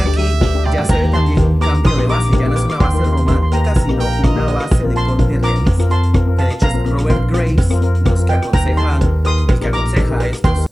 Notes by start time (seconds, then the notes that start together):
Already playing: D2 D5
0.05 A3 D4 G4, cross-stick
0.17 A3 D4 G4 E5, closed hi-hat
0.29 closed hi-hat
0.40 A3 D4 G4, kick, snare, cowbell
0.53 A3 D4 G4
0.65 D5 E5 G5, mid tom
0.78 floor tom
0.89 D#2 G5 A#5, kick, crash, cowbell
1.01 A#3 D#4 G4
1.12 A#3 D#4 G4 A5 C6, closed hi-hat
1.26 closed hi-hat
1.36 A#3 D#4 G4, kick, closed hi-hat, cowbell
1.60 A#3 D#4 G4 A#5 D6, closed hi-hat, cowbell
1.74 closed hi-hat
1.85 A#1 C6 D#6, kick, closed hi-hat, cowbell
1.96 A#3 D#4 G4, cross-stick
2.08 A#3 D#4 G4 A#5 D6, closed hi-hat
2.17 D6
2.22 D6, closed hi-hat
2.32 A#3 D#4 G4 D6, kick, cross-stick, closed hi-hat, cowbell
2.40 D6
2.45 A#3 D#4 G4 D6
2.55 D6, closed hi-hat, cowbell
2.63 D6
2.69 D6, cross-stick, closed hi-hat
2.80 D#2 G5 C6, kick, closed hi-hat, cowbell
2.90 A#3 D#4 C6
2.94 A#4 C6
3.04 A#3 D#4 G4 C6, closed hi-hat
3.12 C6
3.17 C6, closed hi-hat
3.27 A#3 D#4 G4 C6, kick, closed hi-hat, cowbell
3.35 C6
3.43 C6
3.51 A#3 D#4 G4 G5 A#5, closed hi-hat, cowbell
3.60 A#5
3.65 closed hi-hat
3.69 A#5
3.76 A#1 A#5, kick, closed hi-hat, cowbell
3.83 A#5
3.88 A#3 D#4 G4 A#5, cross-stick
3.98 A#3 D#4 A#4 G5 A#5, closed hi-hat
4.05 A#5
4.13 A#5, closed hi-hat
4.20 A#3 D#4 D#5 A#5, kick, cross-stick, closed hi-hat, cowbell
4.25 F4 A#5
4.35 A#3 D#4 G4 A#5
4.48 closed hi-hat, cowbell
4.60 cross-stick, closed hi-hat
4.71 A#1, kick, closed hi-hat, cowbell
4.82 C4 F4 A#4
4.94 C4 F4 A#4 A5 C6, closed hi-hat
5.08 closed hi-hat
5.18 C4 F4 A#4, kick, closed hi-hat, cowbell
5.41 C4 F4 A#4 A#5 D6, closed hi-hat, cowbell
5.56 closed hi-hat
5.66 F2, kick, closed hi-hat, cowbell
5.78 C4 F4 A#4, cross-stick
5.89 C4 F4 A#4 A5 C6, closed hi-hat
6.03 closed hi-hat
6.13 C4 F4 A#4, kick, cross-stick, closed hi-hat, cowbell
6.26 C4 F4 A#4
6.38 F5 A5, closed hi-hat, cowbell
6.50 cross-stick, closed hi-hat
6.62 A#1 F5 A#5, kick, closed hi-hat, cowbell
6.74 C4 F4 A#4
6.86 C4 F4 A#4, closed hi-hat
6.98 cross-stick, closed hi-hat
7.09 C4 F4 A#4 F5 C6, kick, closed hi-hat, cowbell
7.33 C4 F4 C5, cross-stick, closed hi-hat, cowbell
7.46 closed hi-hat
7.58 F2, kick, closed hi-hat, cowbell
7.70 C4 F4 A#4, cross-stick
7.81 C4 F4 A#4, closed hi-hat
7.95 closed hi-hat
8.05 C4 F4 A#4, kick, cross-stick, closed hi-hat, cowbell
8.18 C4 F4 A#4
8.29 D#5 G5, closed hi-hat, cowbell
8.42 cross-stick, closed hi-hat
8.53 D#2 G5 A#5, kick, closed hi-hat, cowbell
8.65 D#4 G4 A#4
8.77 D#4 G4 A4 A5 C6, closed hi-hat
8.90 closed hi-hat
9.01 D#4 G4 A#4, kick, closed hi-hat, cowbell
9.25 D#4 G4 A#4 C6 D#6, closed hi-hat, cowbell
9.38 closed hi-hat
9.49 A#1, kick, closed hi-hat, cowbell
9.61 D#4 G4 A#4, cross-stick
9.73 D#4 G4 A#4 A#5 D6, closed hi-hat
9.85 closed hi-hat
9.96 D#4 G4 A4, kick, cross-stick, closed hi-hat, cowbell
10.09 D#4 G4 A#4
10.20 closed hi-hat, cowbell
10.33 cross-stick, closed hi-hat
10.44 D#2 G5 C6, kick, closed hi-hat, cowbell
10.56 D#4 G4 A#4